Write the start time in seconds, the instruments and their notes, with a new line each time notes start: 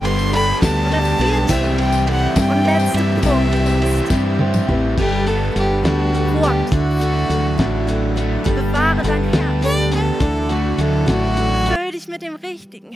Already playing: fingered electric bass G1, overdriven electric guitar G2 D3, steel-string acoustic guitar G3 B3 D4 A4, harmonium A4 G5 B5
0.03 overdriven electric guitar G3 B3 D4 G4, grand piano G4 A4 B4, fiddle C6, ride
0.19 tambourine
0.33 steel-string acoustic guitar G3 B3 D4 A4, grand piano G4 A4 D5, overdriven electric guitar G4, fiddle B5, ride
0.61 fingered electric bass D2, steel-string acoustic guitar G3 B3 D4 A4, overdriven electric guitar G4, fiddle A5, kick, snare, ride, tambourine
0.90 overdriven electric guitar G3 B3 D4 G4, grand piano G4 A4 D5, ride, tambourine
1.05 tambourine
1.19 fingered electric bass B1, overdriven electric guitar G3 G4, steel-string acoustic guitar B3 D4 A4, grand piano G4 A4 B4, ride
1.48 fingered electric bass C2, steel-string acoustic guitar C3 G3 C4 E4 G4, overdriven electric guitar E3, grand piano E4 G4 C5, harmonium G4 E5 G5, fiddle E5, kick, crash, tambourine
1.64 tambourine
1.77 overdriven electric guitar G3 E4 G4, grand piano E4 G4 C5, fiddle G5, ride
1.92 tambourine
2.05 overdriven electric guitar E3, steel-string acoustic guitar G3 C4 E4 G4, grand piano E4 G4 A4, ride
2.09 fiddle F#5
2.36 fingered electric bass G2, steel-string acoustic guitar C3 G3 C4 E4 G4, fiddle G5, kick, snare, ride, tambourine
2.63 overdriven electric guitar E3 G3 E4 G4, grand piano E4 G4 C5, ride
2.80 tambourine
2.94 fingered electric bass G2, overdriven electric guitar G3, steel-string acoustic guitar C4 E4 G4, grand piano E4 G4 B4, fiddle E5, ride
3.22 fingered electric bass C2, steel-string acoustic guitar C3 G3 C4 E4 G4, overdriven electric guitar E3, fiddle E5, kick, ride, tambourine
3.51 overdriven electric guitar G3 E4 G4, grand piano E4 G4 B4, ride, tambourine
3.66 tambourine
3.81 overdriven electric guitar E3, steel-string acoustic guitar G3 C4 E4 G4, grand piano E4 G4 C5, ride
3.97 tambourine
4.10 fingered electric bass G2, steel-string acoustic guitar C3 G3 C4 E4 G4, kick, snare, tambourine
4.39 overdriven electric guitar E3 G3 E4 G4, grand piano E4 G4 C5, high tom
4.54 mid tom, tambourine
4.68 fingered electric bass A1, overdriven electric guitar G3, steel-string acoustic guitar C4 E4 G4, grand piano E4 G4 B4, mid tom
4.97 fingered electric bass G1, steel-string acoustic guitar G3 B3 D4 A4, harmonium G3 B4 A5, fiddle G4, kick, crash
5.26 steel-string acoustic guitar B3 D4 A4, fiddle A4, closed hi-hat
5.55 fingered electric bass G1, steel-string acoustic guitar G3 B3 D4 A4, fiddle G4, closed hi-hat
5.84 fingered electric bass D2, steel-string acoustic guitar G3 B3 D4 A4, fiddle F#4, snare, closed hi-hat
6.13 steel-string acoustic guitar G3 B3 D4 A4, closed hi-hat
6.42 steel-string acoustic guitar B3 D4 A4, fiddle G4, closed hi-hat
6.72 fingered electric bass D2, steel-string acoustic guitar D3 E3 A3 D4 F#4, harmonium E4 D5 F#5, fiddle F#4, kick, closed hi-hat
7.00 steel-string acoustic guitar A3 D4 F#4, closed hi-hat
7.28 fingered electric bass D2, steel-string acoustic guitar E3 A3 D4 F#4, overdriven electric guitar F#3, closed hi-hat
7.57 fingered electric bass A1, steel-string acoustic guitar D3 E3 A3 D4 F#4, kick, snare, closed hi-hat
7.87 steel-string acoustic guitar E3 A3 D4 F#4, overdriven electric guitar F#3, closed hi-hat
8.16 steel-string acoustic guitar A3 D4 F#4, closed hi-hat
8.44 fingered electric bass G1, steel-string acoustic guitar G3 B3 D4 A4, harmonium G4 B4 A5, kick, closed hi-hat
8.73 steel-string acoustic guitar B3 D4 A4, closed hi-hat
9.03 fingered electric bass G1, steel-string acoustic guitar G3 B3 D4 A4, closed hi-hat
9.33 fingered electric bass D2, steel-string acoustic guitar G3 B3 D4 A4, snare, closed hi-hat
9.61 steel-string acoustic guitar G3 B3 D4 A4, fiddle D5, closed hi-hat
9.91 steel-string acoustic guitar B3 D4 A4, fiddle A4, closed hi-hat
10.19 fingered electric bass D2, steel-string acoustic guitar D3 E3 A3 D4 F#4, harmonium E4 D5 F#5, kick, closed hi-hat
10.49 steel-string acoustic guitar A3 D4 F#4, fiddle F#4, closed hi-hat
10.78 fingered electric bass D2, steel-string acoustic guitar E3 A3 D4 F#4, overdriven electric guitar F#3, fiddle A4, closed hi-hat
11.06 fingered electric bass A1, steel-string acoustic guitar D3 E3 A3 D4 F#4, kick, snare, closed hi-hat
11.10 fiddle F#4
11.36 steel-string acoustic guitar E3 A3 D4 F#4, overdriven electric guitar F#3, closed hi-hat
11.65 steel-string acoustic guitar A3 D4 F#4, closed hi-hat